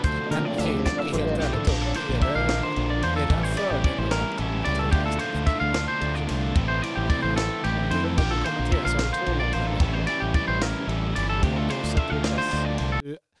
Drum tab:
CC |------------|x-----------|------------|------------|
RD |------------|--x-x-x-x-x-|x-x-x-x-x-x-|x-x-x-x-x-x-|
HH |x-x-x-x-x---|------------|------------|------------|
SD |------o---o-|------o-----|------o-----|------o-----|
FT |-----------o|------------|------------|------------|
BD |o-----o-----|o---o-------|o---o-------|o---o-------|

CC |------------|x-----------|------------|------------|
RD |x-x-x-x-x-x-|--x-x-x-x-x-|x-x-x-x-x-x-|x-x-x-x-x-x-|
HH |------------|------------|------------|------------|
SD |------o-----|------o-----|------o-----|------o-----|
FT |------------|------------|------------|------------|
BD |o---o-------|o---o-------|o---o-------|o---o-------|